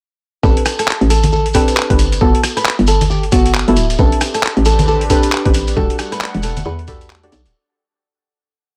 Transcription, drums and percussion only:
0.43 kick, shekere
0.57 closed hi-hat
0.66 cross-stick, open hi-hat, shekere
0.79 cross-stick, closed hi-hat, shekere
0.87 clap, shekere
1.01 closed hi-hat
1.10 open hi-hat, shekere
1.23 closed hi-hat, high conga, shekere
1.33 shekere
1.46 open hi-hat
1.54 kick, open hi-hat, shekere
1.68 closed hi-hat, shekere
1.77 clap, shekere
1.90 kick, closed hi-hat
1.99 open hi-hat, shekere
2.12 closed hi-hat, shekere
2.21 kick, shekere
2.35 closed hi-hat
2.44 cross-stick, open hi-hat, shekere
2.57 cross-stick, closed hi-hat, shekere
2.65 clap, shekere
2.79 closed hi-hat
2.87 open hi-hat, shekere
3.01 closed hi-hat, high conga, shekere
3.11 shekere
3.23 closed hi-hat
3.32 kick, open hi-hat, shekere
3.46 closed hi-hat, shekere
3.54 clap, shekere
3.68 closed hi-hat
3.76 open hi-hat, shekere
3.90 closed hi-hat, shekere
3.99 kick, shekere
4.12 closed hi-hat
4.21 cross-stick, open hi-hat, shekere
4.34 cross-stick, closed hi-hat, shekere
4.43 clap, shekere
4.57 closed hi-hat
4.65 open hi-hat, shekere
4.79 closed hi-hat, high conga, shekere
4.88 shekere
5.01 open hi-hat
5.10 kick, open hi-hat, shekere
5.23 closed hi-hat, shekere
5.32 clap, shekere
5.45 kick, closed hi-hat
5.54 open hi-hat, shekere
5.67 closed hi-hat, shekere
5.77 kick, shekere
5.90 closed hi-hat
5.99 cross-stick, open hi-hat, shekere
6.12 cross-stick, closed hi-hat, shekere
6.21 clap, shekere
6.34 closed hi-hat
6.43 open hi-hat, shekere
6.57 closed hi-hat, high conga, shekere
6.65 shekere
6.79 closed hi-hat
6.88 kick, open hi-hat, shekere
7.01 closed hi-hat, shekere
7.10 clap, shekere
7.23 closed hi-hat
7.32 open hi-hat, shekere
7.46 closed hi-hat, shekere

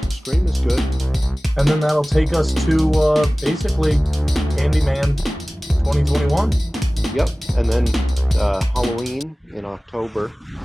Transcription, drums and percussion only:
0.03 kick, closed hi-hat, tambourine
0.11 open hi-hat
0.25 closed hi-hat, tambourine
0.33 kick, tambourine
0.47 tambourine
0.55 open hi-hat
0.70 kick, closed hi-hat, tambourine
0.78 snare, tambourine
0.92 closed hi-hat, tambourine
1.00 open hi-hat
1.14 kick, closed hi-hat, tambourine
1.22 tambourine
1.37 tambourine
1.45 finger snap, kick, open hi-hat
1.59 closed hi-hat, tambourine
1.67 snare, tambourine
1.81 closed hi-hat, tambourine
1.89 open hi-hat
2.04 closed hi-hat, tambourine
2.12 kick, tambourine
2.26 tambourine
2.34 open hi-hat
2.49 closed hi-hat, tambourine
2.56 snare, tambourine
2.71 closed hi-hat, tambourine
2.79 open hi-hat
2.93 kick, closed hi-hat, tambourine
3.01 tambourine
3.16 snare, open hi-hat, tambourine
3.24 finger snap, kick, open hi-hat
3.38 closed hi-hat, tambourine
3.46 snare, tambourine
3.61 kick, closed hi-hat, tambourine
3.68 open hi-hat
3.83 closed hi-hat, tambourine
3.91 kick, tambourine
4.06 tambourine
4.13 open hi-hat
4.28 kick, closed hi-hat, tambourine
4.36 snare, tambourine
4.50 closed hi-hat, tambourine
4.58 open hi-hat
4.73 kick, closed hi-hat, tambourine
4.81 tambourine
4.95 tambourine
5.03 finger snap, kick, open hi-hat
5.18 closed hi-hat, tambourine
5.25 snare, tambourine
5.40 closed hi-hat, tambourine
5.48 open hi-hat
5.62 closed hi-hat, tambourine
5.70 kick, tambourine
5.85 tambourine
5.92 open hi-hat
6.07 closed hi-hat, tambourine
6.15 snare, tambourine
6.30 closed hi-hat, tambourine
6.37 open hi-hat
6.52 kick, closed hi-hat, tambourine
6.60 tambourine
6.74 snare, open hi-hat, tambourine
6.82 finger snap, kick, open hi-hat
6.97 closed hi-hat, tambourine
7.04 snare, tambourine
7.19 kick, closed hi-hat, tambourine
7.27 open hi-hat
7.42 closed hi-hat, tambourine
7.49 kick, tambourine
7.64 tambourine
7.72 open hi-hat
7.86 kick, closed hi-hat, tambourine
7.94 snare, tambourine
8.09 closed hi-hat, tambourine
8.17 open hi-hat
8.31 kick, closed hi-hat, tambourine
8.39 tambourine
8.53 tambourine
8.61 finger snap, kick, open hi-hat
8.76 closed hi-hat, tambourine
8.83 snare, tambourine
8.98 closed hi-hat, tambourine
9.06 open hi-hat

